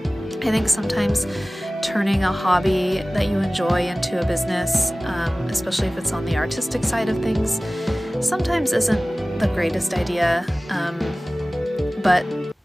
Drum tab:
CC |----------------|----------------|----------------|----------------|
HH |x-x-x-x-x-x-----|x-x-x-x-x-x-x-x-|x-x-x-x-x-x-x-x-|x-x-x-x-x-x-x-x-|
SD |----o-----------|----o-------o---|----o-------o---|----o-------o---|
BD |o---o---o-------|o---o---o---o---|o---o---o---o---|o---o---o---o---|

CC |----------------|x---------------|
HH |x-x-x-x-x-x-x-o-|xxxxxxxxxxxxxxxx|
SD |----o-------o---|----o-------o---|
BD |o---o---o---o---|o---------o-----|